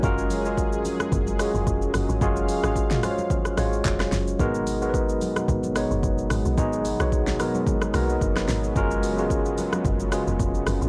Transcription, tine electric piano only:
X:1
M:4/4
L:1/16
Q:"Swing 16ths" 1/4=110
K:F#
V:1 name="Tine electric piano"
[G,CEFA]2 z [G,CEFG]6 z [G,CEFG]4- [G,CEFG] z | [G,CEFG]2 z [G,CEFG]2 z [G,CEF^Bc]3 z [G,CEFc]4- [G,CEFc] z | [G,B,DFA]2 z [G,B,DFAB]6 z [G,B,DFc]4- [G,B,DFc] z | [G,B,DFG]2 z [G,B,DFc]2 z [G,B,DFA]3 z [G,A,B,DFA]4- [G,A,B,DFA] z |
[G,CEFA]2 z [G,CEFG]6 z [G,CEFG]4- [G,CEFG] z |]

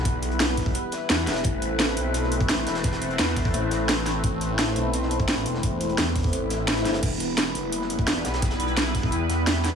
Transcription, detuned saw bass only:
X:1
M:4/4
L:1/8
Q:1/4=172
K:Ador
V:1 name="Detuned saw bass" clef=bass
B,,,2 B,,,2 z2 E,, E,,, | A,,,3 B,,,3 A,,, E,,,- | E,,,2 E,,2 A,,, A,,,3 | A,,,3 B,,,3 A,,, E,,,- |
E,,,2 E,,2 A,,,3 G,,, | E,,,3 F,,,3 E,,, B,,,- | B,,,2 B,,,2 E,, E,,3 |]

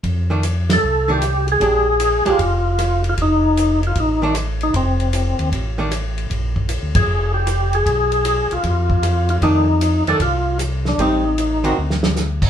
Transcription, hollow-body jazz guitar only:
X:1
M:4/4
L:1/8
Q:"Swing" 1/4=153
K:Fmix
V:1 name="Hollow-body jazz guitar"
z [E,A,D] z3 [E,A,D] z2 | [_A,DG] z2 [A,DG] z4 | z4 z [E,A,D] z2 | z4 z [E,A,D] z2 |
z8 | z8 | [E,A,D] z2 [E,A,D] z4 | [G,CE] z2 [D,C_GB] z4 |]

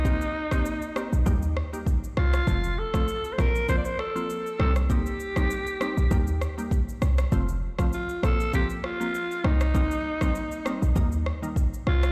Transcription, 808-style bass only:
X:1
M:4/4
L:1/16
Q:"Swing 16ths" 1/4=99
K:Cdor
V:1 name="808-style bass" clef=bass
C,,2 z4 z B,,, E,,3 z3 C,,2 | F,,,3 z3 B,,,4 z4 C,,2- | C,,2 z4 z B,,, E,,3 z3 C,,2 | F,,,3 z3 B,,,4 z4 C,,2- |
C,,2 z4 z B,,, E,,3 z3 C,,2 |]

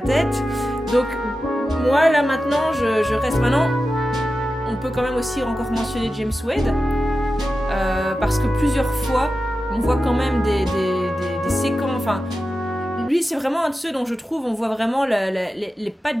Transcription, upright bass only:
X:1
M:4/4
L:1/8
Q:"Swing" 1/4=74
K:G#m
V:1 name="Upright bass" clef=bass
G,,,3 z D,,2- (3D,, F,, C,, | B,,,4 F,,,2- (3F,,, C,, D,, | E,,,3 D,, G,,,4 | C,,2 ^E,,2 F,,4 |]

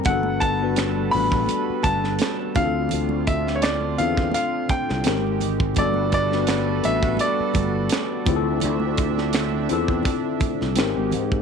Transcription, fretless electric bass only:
X:1
M:4/4
L:1/16
Q:"Swing 16ths" 1/4=84
K:G
V:1 name="Fretless electric bass" clef=bass
G,,,6 A,,,2 z2 G,,,2 z2 D,,2 | D,,6 E,,2 z3 C,, _A,,,4 | G,,,6 A,,,2 z2 G,,,2 z2 D,,2 | D,,6 E,,2 z3 C,, _A,,, A,,, _A,,2 |]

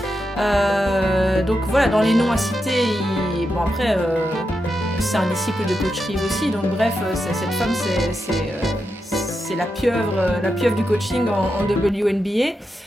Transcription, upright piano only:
X:1
M:4/4
L:1/8
Q:1/4=182
K:C
V:1 name="Upright piano"
[Fff'] [Ddd'] [B,Bb] [F,Ff]2 [B,Bb] [Fff']2 | [E,Ee]2 [G,Gg] [E,Ee]2 [G,Gg]2 [Ddd']- | [Ddd'] [B,Bb] [G,Gg] [D,Dd]2 [G,Gg] [Ddd']2 | [F,Ff]2 [A,Aa] [F,Ff]2 [A,Aa]2 [Ddd']- |
[Ddd'] [B,Bb] [G,Gg] [D,Dd]2 [G,Gg] [Ddd']2 | [D,Dd]2 [^F,^F^f] [D,Dd]2 [F,Ff]2 [Ddd'] | [DGB] z [DGB] z [DGB] z2 [DGB] | [E,Ee]2 [G,Gc]2 [E,Ee] [G,Gc]2 [F,Ff]- |
[F,Ff] [B,Bd]2 [F,Ff] [B,Bd] [B,Bd]2 [E,Ee] |]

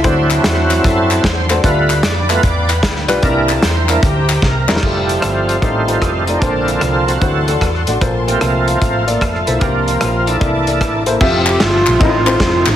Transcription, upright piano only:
X:1
M:4/4
L:1/8
Q:"Swing" 1/4=150
K:F
V:1 name="Upright piano"
[A,D^Fc]2 z4 z [A,DFc] | [G,DF=B]2 z4 z [G,DFB] | [G,C_E=EB]2 z4 z [G,CEB] | [G,EFA]2 z2 [A,_EFc] [A,EFc] z [A,EFd] |
[B,DAc]2 z2 [A,D^Fc] [A,DFA] z [A,DFd] | [B,FAc]2 z3 [B,FAd] z [B,FAc] | [B,FGc]2 z2 [B,EAd] [B,EAd] z [B,EAc] | [CFGAe]2 z2 [C_EFA_e] [CEFAc]2 z |]
V:2 name="Upright piano" clef=bass
D,3 z4 z | D,3 z4 z | C,3 z4 z | z4 A,,3 z |
B,,3 z D,3 z | B,,3 z4 z | C,3 z C,3 z | z4 A,,3 z |]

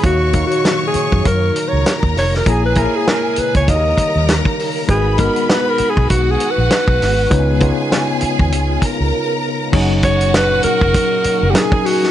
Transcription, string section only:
X:1
M:4/4
L:1/8
Q:"Swing 16ths" 1/4=99
K:F#
V:1 name="String section"
[cc']4- [cc'] [Aa]3 | [Gg]4 [Aa]4 | [B,b]4 [Ff]4 | [Gg]4- [Gg] [Aa]3 |
[Ff]6 [Gg]2 |]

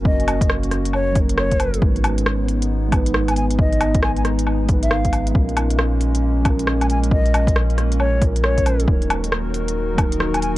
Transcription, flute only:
X:1
M:4/4
L:1/16
Q:"Swing 16ths" 1/4=136
K:Bbphr
V:1 name="Flute"
e4 z4 d2 z2 d4 | z12 z a a z | e4 a a z4 z f4 z | z12 z a a z |
e4 z4 d2 z2 d4 | z12 z a a z |]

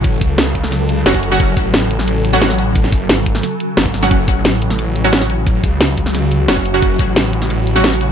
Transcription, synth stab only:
X:1
M:4/4
L:1/16
Q:1/4=177
K:F#m
V:1 name="Synth stab"
[F,CF]12 [F,CF] z2 [F,CF] | z8 z3 [F,CF]4- [F,CF]- | [F,CF]12 z3 [F,CF] | z8 z3 [F,CF]4- [F,CF]- |
[F,CF]12 [F,CF] z2 [F,CF] | z8 z3 [F,CF]4- [F,CF] |]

